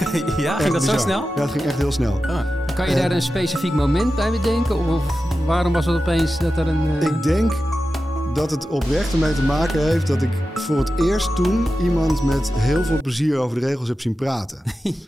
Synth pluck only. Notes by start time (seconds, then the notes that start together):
Already playing: E4
0.06 A3
0.28 E4
0.49 A3
0.93 A3
1.15 E4
1.37 A3
1.81 C#4
2.02 D4
2.24 C#4
2.69 C#4
2.90 D4
3.12 C#4
3.55 C#4
3.78 D4
4.00 C#4
4.43 C#4
4.65 D4
4.87 C#4
5.31 C#4
5.53 E4
5.75 C#4
6.18 C#4
6.41 E4
6.62 C#4
7.06 C#4
7.28 E4
7.50 C#4
7.94 C#4
8.16 E4
8.81 A3
9.04 E4
9.25 A3
9.69 A3
9.91 E4
10.13 A3
10.56 A3
10.79 E4
11.01 A3
11.44 A3
11.66 E4
11.88 A3
12.32 A3
12.53 E4
12.76 A3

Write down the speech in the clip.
ja, ging Echt dat zo snel? Ja, het ging echt heel snel. Ah. Kan je Eh, daar een specifiek moment bij bedenken? Of, of waarom was het opeens dat er een... eh, Ik denk dat het oprecht ermee te maken heeft dat ik voor het eerst toen iemand met heel veel plezier over de regels heb zien praten.